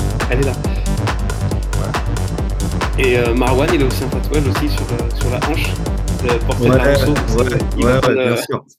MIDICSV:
0, 0, Header, 1, 5, 480
1, 0, Start_track
1, 0, Key_signature, -2, "minor"
1, 0, Tempo, 434783
1, 1671, Time_signature, 4, 2, 24, 8
1, 8908, End_track
2, 0, Start_track
2, 0, Title_t, "Synth drone"
2, 0, Program_c, 0, 95
2, 0, Note_on_c, 0, 43, 78
2, 0, Note_on_c, 0, 50, 82
2, 8908, Note_off_c, 0, 43, 0
2, 8908, Note_off_c, 0, 50, 0
2, 8908, End_track
3, 0, Start_track
3, 0, Title_t, "Acid bass"
3, 0, Program_c, 1, 38
3, 0, Note_on_c, 1, 43, 107
3, 118, Note_on_c, 1, 46, 80
3, 134, Note_off_c, 1, 43, 0
3, 180, Note_off_c, 1, 46, 0
3, 232, Note_on_c, 1, 58, 89
3, 273, Note_off_c, 1, 58, 0
3, 357, Note_on_c, 1, 46, 77
3, 452, Note_off_c, 1, 46, 0
3, 473, Note_on_c, 1, 42, 106
3, 576, Note_off_c, 1, 42, 0
3, 712, Note_on_c, 1, 55, 98
3, 815, Note_off_c, 1, 55, 0
3, 836, Note_on_c, 1, 43, 79
3, 874, Note_off_c, 1, 43, 0
3, 951, Note_on_c, 1, 55, 75
3, 1055, Note_off_c, 1, 55, 0
3, 1078, Note_on_c, 1, 45, 104
3, 1172, Note_off_c, 1, 45, 0
3, 1191, Note_on_c, 1, 43, 83
3, 1260, Note_off_c, 1, 43, 0
3, 1316, Note_on_c, 1, 43, 82
3, 1429, Note_on_c, 1, 31, 77
3, 1446, Note_off_c, 1, 43, 0
3, 1534, Note_off_c, 1, 31, 0
3, 1555, Note_on_c, 1, 43, 77
3, 1619, Note_off_c, 1, 43, 0
3, 1671, Note_on_c, 1, 43, 105
3, 1740, Note_off_c, 1, 43, 0
3, 1910, Note_on_c, 1, 43, 101
3, 2037, Note_on_c, 1, 46, 78
3, 2054, Note_off_c, 1, 43, 0
3, 2100, Note_off_c, 1, 46, 0
3, 2151, Note_on_c, 1, 58, 87
3, 2193, Note_off_c, 1, 58, 0
3, 2278, Note_on_c, 1, 46, 78
3, 2372, Note_off_c, 1, 46, 0
3, 2392, Note_on_c, 1, 42, 106
3, 2496, Note_off_c, 1, 42, 0
3, 2630, Note_on_c, 1, 55, 104
3, 2735, Note_off_c, 1, 55, 0
3, 2758, Note_on_c, 1, 43, 80
3, 2795, Note_off_c, 1, 43, 0
3, 2872, Note_on_c, 1, 43, 78
3, 2941, Note_off_c, 1, 43, 0
3, 2997, Note_on_c, 1, 42, 79
3, 3060, Note_off_c, 1, 42, 0
3, 3112, Note_on_c, 1, 50, 103
3, 3181, Note_off_c, 1, 50, 0
3, 3238, Note_on_c, 1, 43, 105
3, 3332, Note_off_c, 1, 43, 0
3, 3354, Note_on_c, 1, 43, 77
3, 3422, Note_off_c, 1, 43, 0
3, 3479, Note_on_c, 1, 46, 104
3, 3541, Note_off_c, 1, 46, 0
3, 3593, Note_on_c, 1, 43, 99
3, 3661, Note_off_c, 1, 43, 0
3, 3834, Note_on_c, 1, 43, 104
3, 3958, Note_on_c, 1, 46, 79
3, 3975, Note_off_c, 1, 43, 0
3, 4021, Note_off_c, 1, 46, 0
3, 4073, Note_on_c, 1, 58, 86
3, 4114, Note_off_c, 1, 58, 0
3, 4199, Note_on_c, 1, 46, 78
3, 4292, Note_off_c, 1, 46, 0
3, 4312, Note_on_c, 1, 42, 104
3, 4415, Note_off_c, 1, 42, 0
3, 4553, Note_on_c, 1, 55, 103
3, 4656, Note_off_c, 1, 55, 0
3, 4679, Note_on_c, 1, 43, 80
3, 4716, Note_off_c, 1, 43, 0
3, 4794, Note_on_c, 1, 43, 78
3, 4862, Note_off_c, 1, 43, 0
3, 4919, Note_on_c, 1, 42, 78
3, 4981, Note_off_c, 1, 42, 0
3, 5033, Note_on_c, 1, 50, 104
3, 5101, Note_off_c, 1, 50, 0
3, 5160, Note_on_c, 1, 43, 105
3, 5253, Note_off_c, 1, 43, 0
3, 5274, Note_on_c, 1, 43, 76
3, 5342, Note_off_c, 1, 43, 0
3, 5400, Note_on_c, 1, 46, 102
3, 5461, Note_off_c, 1, 46, 0
3, 5514, Note_on_c, 1, 43, 99
3, 5582, Note_off_c, 1, 43, 0
3, 5754, Note_on_c, 1, 43, 103
3, 5879, Note_on_c, 1, 46, 76
3, 5895, Note_off_c, 1, 43, 0
3, 5941, Note_off_c, 1, 46, 0
3, 5993, Note_on_c, 1, 58, 86
3, 6034, Note_off_c, 1, 58, 0
3, 6119, Note_on_c, 1, 46, 79
3, 6212, Note_off_c, 1, 46, 0
3, 6232, Note_on_c, 1, 42, 105
3, 6335, Note_off_c, 1, 42, 0
3, 6473, Note_on_c, 1, 55, 102
3, 6576, Note_off_c, 1, 55, 0
3, 6598, Note_on_c, 1, 43, 80
3, 6635, Note_off_c, 1, 43, 0
3, 6712, Note_on_c, 1, 43, 77
3, 6781, Note_off_c, 1, 43, 0
3, 6838, Note_on_c, 1, 42, 77
3, 6900, Note_off_c, 1, 42, 0
3, 6953, Note_on_c, 1, 50, 104
3, 7021, Note_off_c, 1, 50, 0
3, 7078, Note_on_c, 1, 43, 104
3, 7172, Note_off_c, 1, 43, 0
3, 7192, Note_on_c, 1, 43, 79
3, 7261, Note_off_c, 1, 43, 0
3, 7317, Note_on_c, 1, 46, 103
3, 7380, Note_off_c, 1, 46, 0
3, 7431, Note_on_c, 1, 43, 103
3, 7500, Note_off_c, 1, 43, 0
3, 7672, Note_on_c, 1, 43, 106
3, 7797, Note_on_c, 1, 46, 79
3, 7814, Note_off_c, 1, 43, 0
3, 7860, Note_off_c, 1, 46, 0
3, 7911, Note_on_c, 1, 58, 87
3, 7953, Note_off_c, 1, 58, 0
3, 8037, Note_on_c, 1, 46, 79
3, 8131, Note_off_c, 1, 46, 0
3, 8152, Note_on_c, 1, 42, 106
3, 8255, Note_off_c, 1, 42, 0
3, 8391, Note_on_c, 1, 55, 99
3, 8495, Note_off_c, 1, 55, 0
3, 8517, Note_on_c, 1, 43, 79
3, 8555, Note_off_c, 1, 43, 0
3, 8631, Note_on_c, 1, 55, 78
3, 8701, Note_off_c, 1, 55, 0
3, 8758, Note_on_c, 1, 55, 79
3, 8795, Note_off_c, 1, 55, 0
3, 8872, Note_on_c, 1, 55, 104
3, 8908, Note_off_c, 1, 55, 0
3, 8908, End_track
4, 0, Start_track
4, 0, Title_t, "FM bass"
4, 0, Program_c, 2, 39
4, 117, Note_on_c, 2, 31, 84
4, 198, Note_off_c, 2, 31, 0
4, 356, Note_on_c, 2, 31, 77
4, 438, Note_off_c, 2, 31, 0
4, 596, Note_on_c, 2, 31, 85
4, 678, Note_off_c, 2, 31, 0
4, 951, Note_on_c, 2, 31, 94
4, 1040, Note_off_c, 2, 31, 0
4, 1076, Note_on_c, 2, 43, 84
4, 1158, Note_off_c, 2, 43, 0
4, 1316, Note_on_c, 2, 38, 77
4, 1398, Note_off_c, 2, 38, 0
4, 1556, Note_on_c, 2, 31, 82
4, 1638, Note_off_c, 2, 31, 0
4, 1910, Note_on_c, 2, 31, 93
4, 2000, Note_off_c, 2, 31, 0
4, 2036, Note_on_c, 2, 31, 85
4, 2118, Note_off_c, 2, 31, 0
4, 2276, Note_on_c, 2, 43, 77
4, 2357, Note_off_c, 2, 43, 0
4, 2516, Note_on_c, 2, 33, 84
4, 2598, Note_off_c, 2, 33, 0
4, 2871, Note_on_c, 2, 34, 98
4, 2960, Note_off_c, 2, 34, 0
4, 2997, Note_on_c, 2, 34, 84
4, 3078, Note_off_c, 2, 34, 0
4, 3237, Note_on_c, 2, 31, 80
4, 3318, Note_off_c, 2, 31, 0
4, 3477, Note_on_c, 2, 31, 82
4, 3558, Note_off_c, 2, 31, 0
4, 3831, Note_on_c, 2, 31, 92
4, 3921, Note_off_c, 2, 31, 0
4, 3957, Note_on_c, 2, 31, 82
4, 4038, Note_off_c, 2, 31, 0
4, 4198, Note_on_c, 2, 31, 75
4, 4278, Note_off_c, 2, 31, 0
4, 4438, Note_on_c, 2, 31, 81
4, 4519, Note_off_c, 2, 31, 0
4, 4792, Note_on_c, 2, 31, 96
4, 4881, Note_off_c, 2, 31, 0
4, 4918, Note_on_c, 2, 43, 82
4, 4999, Note_off_c, 2, 43, 0
4, 5159, Note_on_c, 2, 31, 80
4, 5239, Note_off_c, 2, 31, 0
4, 5398, Note_on_c, 2, 31, 84
4, 5479, Note_off_c, 2, 31, 0
4, 5751, Note_on_c, 2, 31, 98
4, 5841, Note_off_c, 2, 31, 0
4, 5879, Note_on_c, 2, 31, 87
4, 5959, Note_off_c, 2, 31, 0
4, 6118, Note_on_c, 2, 43, 77
4, 6199, Note_off_c, 2, 43, 0
4, 6358, Note_on_c, 2, 33, 84
4, 6439, Note_off_c, 2, 33, 0
4, 6712, Note_on_c, 2, 34, 98
4, 6801, Note_off_c, 2, 34, 0
4, 6838, Note_on_c, 2, 34, 86
4, 6918, Note_off_c, 2, 34, 0
4, 7077, Note_on_c, 2, 31, 79
4, 7158, Note_off_c, 2, 31, 0
4, 7316, Note_on_c, 2, 31, 81
4, 7397, Note_off_c, 2, 31, 0
4, 7671, Note_on_c, 2, 31, 93
4, 7760, Note_off_c, 2, 31, 0
4, 7796, Note_on_c, 2, 31, 87
4, 7878, Note_off_c, 2, 31, 0
4, 8036, Note_on_c, 2, 31, 77
4, 8117, Note_off_c, 2, 31, 0
4, 8276, Note_on_c, 2, 31, 85
4, 8358, Note_off_c, 2, 31, 0
4, 8630, Note_on_c, 2, 38, 94
4, 8720, Note_off_c, 2, 38, 0
4, 8756, Note_on_c, 2, 26, 83
4, 8837, Note_off_c, 2, 26, 0
4, 8908, End_track
5, 0, Start_track
5, 0, Title_t, "Drums"
5, 115, Note_on_c, 9, 42, 53
5, 226, Note_off_c, 9, 42, 0
5, 230, Note_on_c, 9, 39, 116
5, 230, Note_on_c, 9, 42, 77
5, 231, Note_on_c, 9, 36, 124
5, 340, Note_off_c, 9, 39, 0
5, 340, Note_off_c, 9, 42, 0
5, 341, Note_off_c, 9, 36, 0
5, 355, Note_on_c, 9, 42, 54
5, 466, Note_off_c, 9, 42, 0
5, 470, Note_on_c, 9, 37, 85
5, 470, Note_on_c, 9, 46, 96
5, 470, Note_on_c, 9, 51, 76
5, 580, Note_off_c, 9, 37, 0
5, 580, Note_off_c, 9, 46, 0
5, 580, Note_off_c, 9, 51, 0
5, 595, Note_on_c, 9, 42, 53
5, 706, Note_off_c, 9, 42, 0
5, 710, Note_on_c, 9, 42, 82
5, 711, Note_on_c, 9, 36, 125
5, 821, Note_off_c, 9, 36, 0
5, 821, Note_off_c, 9, 42, 0
5, 836, Note_on_c, 9, 42, 51
5, 946, Note_off_c, 9, 42, 0
5, 950, Note_on_c, 9, 46, 112
5, 950, Note_on_c, 9, 51, 78
5, 1060, Note_off_c, 9, 46, 0
5, 1060, Note_off_c, 9, 51, 0
5, 1076, Note_on_c, 9, 42, 55
5, 1187, Note_off_c, 9, 42, 0
5, 1190, Note_on_c, 9, 36, 127
5, 1190, Note_on_c, 9, 39, 115
5, 1190, Note_on_c, 9, 42, 83
5, 1301, Note_off_c, 9, 36, 0
5, 1301, Note_off_c, 9, 39, 0
5, 1301, Note_off_c, 9, 42, 0
5, 1316, Note_on_c, 9, 42, 52
5, 1426, Note_off_c, 9, 42, 0
5, 1430, Note_on_c, 9, 37, 99
5, 1430, Note_on_c, 9, 46, 96
5, 1430, Note_on_c, 9, 51, 81
5, 1541, Note_off_c, 9, 37, 0
5, 1541, Note_off_c, 9, 46, 0
5, 1541, Note_off_c, 9, 51, 0
5, 1556, Note_on_c, 9, 42, 55
5, 1666, Note_off_c, 9, 42, 0
5, 1670, Note_on_c, 9, 36, 120
5, 1670, Note_on_c, 9, 42, 77
5, 1781, Note_off_c, 9, 36, 0
5, 1781, Note_off_c, 9, 42, 0
5, 1796, Note_on_c, 9, 42, 51
5, 1907, Note_off_c, 9, 42, 0
5, 1910, Note_on_c, 9, 37, 99
5, 1910, Note_on_c, 9, 46, 110
5, 1910, Note_on_c, 9, 51, 83
5, 2021, Note_off_c, 9, 37, 0
5, 2021, Note_off_c, 9, 46, 0
5, 2021, Note_off_c, 9, 51, 0
5, 2036, Note_on_c, 9, 42, 52
5, 2146, Note_off_c, 9, 42, 0
5, 2150, Note_on_c, 9, 36, 121
5, 2151, Note_on_c, 9, 39, 117
5, 2151, Note_on_c, 9, 42, 76
5, 2261, Note_off_c, 9, 36, 0
5, 2261, Note_off_c, 9, 39, 0
5, 2261, Note_off_c, 9, 42, 0
5, 2277, Note_on_c, 9, 42, 54
5, 2387, Note_off_c, 9, 42, 0
5, 2391, Note_on_c, 9, 37, 90
5, 2391, Note_on_c, 9, 46, 94
5, 2391, Note_on_c, 9, 51, 81
5, 2501, Note_off_c, 9, 37, 0
5, 2501, Note_off_c, 9, 46, 0
5, 2501, Note_off_c, 9, 51, 0
5, 2517, Note_on_c, 9, 42, 51
5, 2627, Note_off_c, 9, 42, 0
5, 2630, Note_on_c, 9, 36, 122
5, 2631, Note_on_c, 9, 42, 79
5, 2741, Note_off_c, 9, 36, 0
5, 2742, Note_off_c, 9, 42, 0
5, 2757, Note_on_c, 9, 42, 49
5, 2867, Note_off_c, 9, 42, 0
5, 2871, Note_on_c, 9, 46, 108
5, 2871, Note_on_c, 9, 51, 80
5, 2982, Note_off_c, 9, 46, 0
5, 2982, Note_off_c, 9, 51, 0
5, 2998, Note_on_c, 9, 42, 52
5, 3108, Note_off_c, 9, 42, 0
5, 3111, Note_on_c, 9, 36, 123
5, 3112, Note_on_c, 9, 39, 119
5, 3112, Note_on_c, 9, 42, 77
5, 3221, Note_off_c, 9, 36, 0
5, 3222, Note_off_c, 9, 39, 0
5, 3222, Note_off_c, 9, 42, 0
5, 3237, Note_on_c, 9, 42, 51
5, 3347, Note_off_c, 9, 42, 0
5, 3351, Note_on_c, 9, 37, 102
5, 3351, Note_on_c, 9, 46, 96
5, 3351, Note_on_c, 9, 51, 79
5, 3462, Note_off_c, 9, 37, 0
5, 3462, Note_off_c, 9, 46, 0
5, 3462, Note_off_c, 9, 51, 0
5, 3478, Note_on_c, 9, 42, 51
5, 3588, Note_off_c, 9, 42, 0
5, 3591, Note_on_c, 9, 36, 119
5, 3592, Note_on_c, 9, 42, 80
5, 3702, Note_off_c, 9, 36, 0
5, 3702, Note_off_c, 9, 42, 0
5, 3718, Note_on_c, 9, 42, 50
5, 3828, Note_off_c, 9, 42, 0
5, 3831, Note_on_c, 9, 36, 61
5, 3831, Note_on_c, 9, 37, 102
5, 3831, Note_on_c, 9, 46, 105
5, 3831, Note_on_c, 9, 51, 84
5, 3942, Note_off_c, 9, 36, 0
5, 3942, Note_off_c, 9, 37, 0
5, 3942, Note_off_c, 9, 46, 0
5, 3942, Note_off_c, 9, 51, 0
5, 3958, Note_on_c, 9, 42, 50
5, 4068, Note_off_c, 9, 42, 0
5, 4071, Note_on_c, 9, 36, 115
5, 4071, Note_on_c, 9, 39, 122
5, 4071, Note_on_c, 9, 42, 76
5, 4181, Note_off_c, 9, 39, 0
5, 4181, Note_off_c, 9, 42, 0
5, 4182, Note_off_c, 9, 36, 0
5, 4197, Note_on_c, 9, 42, 53
5, 4307, Note_off_c, 9, 42, 0
5, 4311, Note_on_c, 9, 37, 89
5, 4311, Note_on_c, 9, 46, 95
5, 4311, Note_on_c, 9, 51, 86
5, 4422, Note_off_c, 9, 37, 0
5, 4422, Note_off_c, 9, 46, 0
5, 4422, Note_off_c, 9, 51, 0
5, 4437, Note_on_c, 9, 42, 51
5, 4547, Note_off_c, 9, 42, 0
5, 4551, Note_on_c, 9, 42, 80
5, 4552, Note_on_c, 9, 36, 112
5, 4661, Note_off_c, 9, 42, 0
5, 4662, Note_off_c, 9, 36, 0
5, 4677, Note_on_c, 9, 42, 51
5, 4787, Note_off_c, 9, 42, 0
5, 4790, Note_on_c, 9, 46, 102
5, 4790, Note_on_c, 9, 51, 83
5, 4901, Note_off_c, 9, 46, 0
5, 4901, Note_off_c, 9, 51, 0
5, 4917, Note_on_c, 9, 42, 52
5, 5028, Note_off_c, 9, 42, 0
5, 5032, Note_on_c, 9, 36, 120
5, 5032, Note_on_c, 9, 39, 124
5, 5032, Note_on_c, 9, 42, 80
5, 5142, Note_off_c, 9, 36, 0
5, 5142, Note_off_c, 9, 39, 0
5, 5142, Note_off_c, 9, 42, 0
5, 5158, Note_on_c, 9, 42, 51
5, 5269, Note_off_c, 9, 42, 0
5, 5271, Note_on_c, 9, 37, 99
5, 5271, Note_on_c, 9, 46, 91
5, 5271, Note_on_c, 9, 51, 86
5, 5382, Note_off_c, 9, 37, 0
5, 5382, Note_off_c, 9, 46, 0
5, 5382, Note_off_c, 9, 51, 0
5, 5398, Note_on_c, 9, 42, 52
5, 5508, Note_off_c, 9, 42, 0
5, 5511, Note_on_c, 9, 42, 79
5, 5512, Note_on_c, 9, 36, 116
5, 5622, Note_off_c, 9, 36, 0
5, 5622, Note_off_c, 9, 42, 0
5, 5636, Note_on_c, 9, 42, 54
5, 5747, Note_off_c, 9, 42, 0
5, 5751, Note_on_c, 9, 37, 97
5, 5751, Note_on_c, 9, 46, 104
5, 5751, Note_on_c, 9, 51, 86
5, 5861, Note_off_c, 9, 37, 0
5, 5861, Note_off_c, 9, 46, 0
5, 5861, Note_off_c, 9, 51, 0
5, 5877, Note_on_c, 9, 42, 52
5, 5987, Note_off_c, 9, 42, 0
5, 5991, Note_on_c, 9, 36, 117
5, 5991, Note_on_c, 9, 39, 127
5, 5991, Note_on_c, 9, 42, 80
5, 6101, Note_off_c, 9, 39, 0
5, 6101, Note_off_c, 9, 42, 0
5, 6102, Note_off_c, 9, 36, 0
5, 6117, Note_on_c, 9, 42, 55
5, 6227, Note_off_c, 9, 42, 0
5, 6231, Note_on_c, 9, 37, 90
5, 6231, Note_on_c, 9, 46, 90
5, 6231, Note_on_c, 9, 51, 86
5, 6342, Note_off_c, 9, 37, 0
5, 6342, Note_off_c, 9, 46, 0
5, 6342, Note_off_c, 9, 51, 0
5, 6357, Note_on_c, 9, 42, 52
5, 6467, Note_off_c, 9, 42, 0
5, 6471, Note_on_c, 9, 36, 116
5, 6471, Note_on_c, 9, 42, 79
5, 6581, Note_off_c, 9, 42, 0
5, 6582, Note_off_c, 9, 36, 0
5, 6597, Note_on_c, 9, 42, 51
5, 6708, Note_off_c, 9, 42, 0
5, 6711, Note_on_c, 9, 46, 100
5, 6711, Note_on_c, 9, 51, 85
5, 6821, Note_off_c, 9, 46, 0
5, 6821, Note_off_c, 9, 51, 0
5, 6836, Note_on_c, 9, 42, 55
5, 6947, Note_off_c, 9, 42, 0
5, 6951, Note_on_c, 9, 36, 116
5, 6951, Note_on_c, 9, 39, 125
5, 6951, Note_on_c, 9, 42, 82
5, 7061, Note_off_c, 9, 39, 0
5, 7061, Note_off_c, 9, 42, 0
5, 7062, Note_off_c, 9, 36, 0
5, 7077, Note_on_c, 9, 42, 52
5, 7187, Note_off_c, 9, 42, 0
5, 7191, Note_on_c, 9, 37, 96
5, 7191, Note_on_c, 9, 46, 92
5, 7191, Note_on_c, 9, 51, 88
5, 7302, Note_off_c, 9, 37, 0
5, 7302, Note_off_c, 9, 46, 0
5, 7302, Note_off_c, 9, 51, 0
5, 7318, Note_on_c, 9, 42, 53
5, 7428, Note_off_c, 9, 42, 0
5, 7431, Note_on_c, 9, 36, 124
5, 7432, Note_on_c, 9, 42, 85
5, 7541, Note_off_c, 9, 36, 0
5, 7542, Note_off_c, 9, 42, 0
5, 7558, Note_on_c, 9, 42, 53
5, 7668, Note_off_c, 9, 42, 0
5, 7671, Note_on_c, 9, 36, 59
5, 7672, Note_on_c, 9, 37, 94
5, 7672, Note_on_c, 9, 46, 103
5, 7672, Note_on_c, 9, 51, 83
5, 7781, Note_off_c, 9, 36, 0
5, 7783, Note_off_c, 9, 37, 0
5, 7783, Note_off_c, 9, 46, 0
5, 7783, Note_off_c, 9, 51, 0
5, 7798, Note_on_c, 9, 42, 55
5, 7908, Note_off_c, 9, 42, 0
5, 7911, Note_on_c, 9, 36, 117
5, 7912, Note_on_c, 9, 39, 126
5, 7912, Note_on_c, 9, 42, 84
5, 8021, Note_off_c, 9, 36, 0
5, 8022, Note_off_c, 9, 39, 0
5, 8022, Note_off_c, 9, 42, 0
5, 8038, Note_on_c, 9, 42, 56
5, 8148, Note_off_c, 9, 42, 0
5, 8151, Note_on_c, 9, 46, 93
5, 8151, Note_on_c, 9, 51, 83
5, 8262, Note_off_c, 9, 46, 0
5, 8262, Note_off_c, 9, 51, 0
5, 8278, Note_on_c, 9, 42, 54
5, 8388, Note_off_c, 9, 42, 0
5, 8391, Note_on_c, 9, 36, 111
5, 8392, Note_on_c, 9, 42, 83
5, 8501, Note_off_c, 9, 36, 0
5, 8502, Note_off_c, 9, 42, 0
5, 8517, Note_on_c, 9, 42, 54
5, 8628, Note_off_c, 9, 42, 0
5, 8631, Note_on_c, 9, 46, 103
5, 8631, Note_on_c, 9, 51, 82
5, 8742, Note_off_c, 9, 46, 0
5, 8742, Note_off_c, 9, 51, 0
5, 8757, Note_on_c, 9, 42, 54
5, 8867, Note_off_c, 9, 42, 0
5, 8871, Note_on_c, 9, 36, 119
5, 8871, Note_on_c, 9, 38, 64
5, 8871, Note_on_c, 9, 39, 127
5, 8871, Note_on_c, 9, 42, 82
5, 8908, Note_off_c, 9, 36, 0
5, 8908, Note_off_c, 9, 38, 0
5, 8908, Note_off_c, 9, 39, 0
5, 8908, Note_off_c, 9, 42, 0
5, 8908, End_track
0, 0, End_of_file